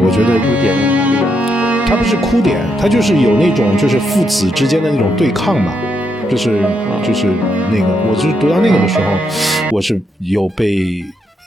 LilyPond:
<<
  \new Staff \with { instrumentName = "Harmonium" } { \time 6/8 \key gis \minor \tempo 4. = 49 << { ais'2. | dis''2.~ | dis''2. | dis''2. | } \\ { cis'2. | cis'2. | fis'2.~ | fis'2. | } >> }
  \new Staff \with { instrumentName = "Harmonium" } { \time 6/8 \key gis \minor fis2. | gis2. | b2. | ais'2. | }
  \new Staff \with { instrumentName = "Felt piano" } { \time 6/8 \key gis \minor fis,8 cis8 cis'8 fis'8 ais'8 fis8 | cis,8 gis,8 e'8 gis'8 dis''8 gis8 | gis,8 dis8 fis'8 b'8 dis''8 b8 | fis,8 fis8 fis'8 ais'8 dis''8 ais8 | }
  \new Staff \with { instrumentName = "Cello" } { \clef bass \time 6/8 \key gis \minor ais8 cis'4 ais4. | gis2~ gis8 dis8 | fis8 b4 gis4. | ais8 gis4 fis8 dis8 dis8 | }
>>